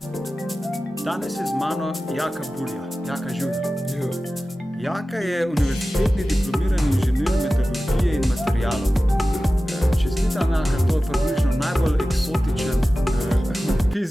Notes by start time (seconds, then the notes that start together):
Already playing: F3 G3 A#3 C4 D4 F4 G4 A4 A#4 D5 A5
0.01 shaker
0.14 G3 A#3 D4 F4 A4 A#4 C5, shaker
0.25 G4, shaker
0.38 G3 C5, shaker
0.50 shaker
0.62 D3 F5, shaker
0.73 A#3, shaker
0.86 G3
0.97 D4, shaker
1.11 shaker
1.22 G3 D4 F4 A4 A#4 C5, shaker
1.35 G4 G5, shaker
1.46 D4, shaker
1.59 shaker
1.70 F3 A3 C4 D#4 G4 A4 C5, shaker
1.83 D#3
1.95 F4, shaker
2.08 F3 D#4 G4 A4 C5, shaker
2.19 shaker
2.33 shaker
2.43 F3, shaker
2.57 shaker
2.67 C4, shaker
2.92 shaker
3.04 A3, shaker
3.16 shaker
3.28 F3, shaker
3.40 D5, shaker
3.52 C3, shaker
3.63 F3 A3 D#4 G4 A4 D5, shaker
3.76 C3, shaker
3.88 shaker
4.01 F3 A3 D#4 G4 A4 C5, shaker
4.12 F4, shaker
4.25 F3 C5, shaker
4.37 shaker
4.49 C3, shaker
4.60 A3
4.73 F3
4.84 C4
5.08 F3
5.21 F4
5.33 C4
5.57 G1 F3 G3 A#3 C4 F4 G4 A4 A#4 C5, kick, crash, shaker
5.70 F3, shaker
5.81 G4, open hi-hat
5.94 D1 F4 A4 A#4 C5, mid tom, djembe slap, shaker
6.06 G1, kick, shaker
6.18 djembe bass, shaker
6.29 G1 G3, open hi-hat
6.43 shaker
6.54 D4, kick, cross-stick, djembe tone, shaker
6.67 G1, shaker
6.78 open hi-hat, mid tom, djembe slap
6.91 G2 A#3, djembe tone, shaker
7.03 kick, shaker
7.15 G3, shaker
7.26 G1 D5, cross-stick, open hi-hat, djembe tone
7.40 D3, shaker
7.51 A#3 F4 A4 A#4 D5, kick, shaker
7.64 D3, shaker
7.74 open hi-hat
7.88 D1 A#3 F4 A4 A#4 C5, mid tom, djembe slap, shaker
7.99 G1 G4, kick, shaker
8.12 G3 C5, djembe bass, shaker
8.23 G1, kick, open hi-hat
8.36 D3 F5, shaker
8.47 A#3, kick, cross-stick, mid tom, shaker
8.60 G3, djembe slap, djembe bass, shaker
8.71 D4, open hi-hat, djembe tone
8.85 G1, shaker
8.96 G3 F4 A4 A#4 C5, kick, shaker
9.09 G4 G5, mid tom, shaker
9.20 G1 D4, cross-stick, open hi-hat, djembe tone
9.33 djembe slap, djembe tone, shaker
9.44 F1 D#3 F3 D#4 F4 G4 A4 C5, kick, shaker
9.57 D#3, shaker
9.68 F4, open hi-hat
9.81 C2 D#4 G4 A4 C5, mid tom, djembe slap, shaker
9.93 F1, kick, shaker
10.05 djembe bass, shaker
10.17 F1 F3, open hi-hat
10.31 shaker
10.40 C4, kick, cross-stick, djembe tone, shaker
10.54 F1, shaker
10.65 open hi-hat, mid tom, djembe slap
10.78 F2 A3, djembe tone, shaker
10.89 kick, shaker
11.02 F3, shaker
11.13 F1 D5, cross-stick, open hi-hat, djembe tone
11.26 C3, shaker
11.37 A3 D#4 G4 A4 D5, kick, shaker
11.51 C3, shaker
11.62 open hi-hat
11.75 C2 D#4 G4 A4 C5, cross-stick, mid tom, djembe slap, shaker
11.86 F1 F4, kick, shaker
11.99 F3 C5, cross-stick, djembe bass, shaker
12.10 F1, kick, open hi-hat
12.24 C3, shaker
12.34 A3, kick, cross-stick, mid tom, shaker
12.47 F3, djembe slap, djembe bass, shaker
12.58 A3 D#4 G4 A4 C5, open hi-hat, djembe tone
12.72 F1 C3, shaker
12.83 F3, kick, shaker
12.96 C4 D#4 G4 A4 D5, mid tom, shaker
13.07 F1 A3, cross-stick, open hi-hat, djembe tone
13.21 djembe slap, djembe tone, shaker
13.31 G1 C3 G3 A#3 F4 A4 A#4 C5, kick, muted conga, high conga, shaker
13.45 F3, shaker
13.55 G4, open hi-hat
13.68 D1 F4 A4 A#4 C5, mid tom, djembe slap, muted conga, low conga, shaker
13.80 G1, kick, shaker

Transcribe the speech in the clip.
Danes je z mano Jaka Burja, Jaka Žuja. Živo. Jaka je univerzitetni diplomirani inženir metalurgije in materijalov. E, Čestitam, Jaka, to je približno najbolj eksotičen eh, opis